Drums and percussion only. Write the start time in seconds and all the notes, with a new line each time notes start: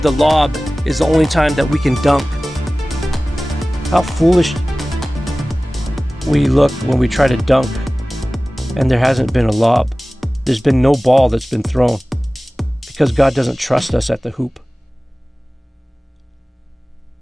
0.07 open hi-hat, cabasa
0.19 closed hi-hat, cabasa
0.31 kick, clap, closed hi-hat, cabasa
0.43 closed hi-hat, cabasa
0.54 open hi-hat, cabasa
0.66 closed hi-hat, cabasa
0.78 kick, closed hi-hat, cabasa
0.90 closed hi-hat, cabasa
1.02 open hi-hat, cabasa
1.14 closed hi-hat, cabasa
1.25 kick, clap, closed hi-hat, cabasa
1.38 cabasa
1.49 open hi-hat, cabasa
1.61 closed hi-hat, cabasa
1.73 kick, closed hi-hat, cabasa
1.85 closed hi-hat, cabasa
1.96 open hi-hat, cabasa
2.08 closed hi-hat, cabasa
2.20 kick, clap, closed hi-hat, cabasa
2.32 closed hi-hat, cabasa
2.43 open hi-hat, cabasa
2.55 closed hi-hat, cabasa
2.67 kick, closed hi-hat, cabasa
2.79 closed hi-hat, cabasa
2.91 open hi-hat, cabasa
3.03 closed hi-hat, cabasa
3.14 kick, clap, closed hi-hat, cabasa
3.27 cabasa
3.38 open hi-hat, cabasa
3.50 closed hi-hat, cabasa
3.62 kick, closed hi-hat, cabasa
3.73 closed hi-hat, cabasa
3.85 open hi-hat, cabasa
3.97 closed hi-hat, cabasa
4.09 kick, clap, closed hi-hat, cabasa
4.21 kick, open hi-hat, cabasa
4.32 open hi-hat, cabasa
4.44 closed hi-hat, cabasa
4.56 kick, closed hi-hat, cabasa
4.68 closed hi-hat, cabasa
4.80 clap, open hi-hat, cabasa
4.92 closed hi-hat, cabasa
5.03 kick, clap, closed hi-hat, cabasa
5.15 closed hi-hat, high tom, cabasa
5.27 open hi-hat, mid tom, cabasa
5.39 closed hi-hat, mid tom, cabasa
5.51 kick, closed hi-hat
5.63 closed hi-hat
5.74 open hi-hat
5.86 closed hi-hat
5.98 kick, closed hi-hat
6.10 closed hi-hat
6.21 open hi-hat
6.33 closed hi-hat
6.45 kick, closed hi-hat
6.57 closed hi-hat
6.69 open hi-hat
6.81 closed hi-hat
6.92 kick, closed hi-hat
7.16 open hi-hat
7.28 closed hi-hat
7.40 kick, closed hi-hat
7.52 closed hi-hat
7.63 open hi-hat
7.75 closed hi-hat
7.87 kick, closed hi-hat
7.99 closed hi-hat
8.10 open hi-hat
8.22 closed hi-hat
8.34 kick, closed hi-hat
8.46 closed hi-hat
8.58 open hi-hat
8.70 closed hi-hat
8.81 kick, closed hi-hat
9.05 open hi-hat
9.17 closed hi-hat
9.29 kick, closed hi-hat
9.41 closed hi-hat
9.52 open hi-hat
9.64 closed hi-hat
9.76 kick, closed hi-hat
9.88 closed hi-hat
9.99 open hi-hat
10.11 closed hi-hat
10.23 kick, closed hi-hat
10.35 closed hi-hat
10.47 open hi-hat
10.59 closed hi-hat
10.70 kick, closed hi-hat
10.94 open hi-hat
11.06 closed hi-hat
11.17 kick, closed hi-hat
11.29 closed hi-hat
11.41 open hi-hat
11.53 closed hi-hat
11.65 kick, closed hi-hat
11.77 closed hi-hat
11.88 open hi-hat
12.00 closed hi-hat
12.12 kick, closed hi-hat
12.24 closed hi-hat
12.36 open hi-hat
12.48 closed hi-hat
12.59 kick, closed hi-hat
12.83 open hi-hat
12.95 closed hi-hat
13.06 kick, crash
13.77 snare
13.89 kick